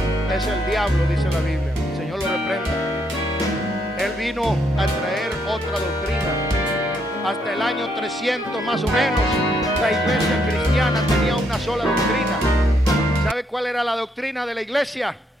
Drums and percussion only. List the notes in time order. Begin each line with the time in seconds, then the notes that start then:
0.42 hi-hat pedal, ride
0.72 ride
0.87 ride
1.31 hi-hat pedal, ride
1.76 ride
2.20 hi-hat pedal, ride
2.65 ride
3.10 hi-hat pedal, ride
3.40 snare, ride
3.99 hi-hat pedal, ride
4.43 ride
4.87 hi-hat pedal, ride
5.17 ride
5.31 ride
5.61 ride
5.76 hi-hat pedal, ride
6.06 ride
6.20 ride
6.50 kick, ride
6.66 hi-hat pedal
6.95 ride
8.87 ride
9.17 kick, crash
9.32 hi-hat pedal
9.62 snare
9.76 ride
9.91 snare
10.06 snare
10.20 snare, hi-hat pedal, ride
10.50 ride
10.64 ride
10.80 snare
10.94 snare
11.08 snare, hi-hat pedal, ride
11.38 ride
11.53 ride
11.97 snare, hi-hat pedal, ride
12.27 ride
12.41 ride
12.86 snare, hi-hat pedal, ride
13.15 ride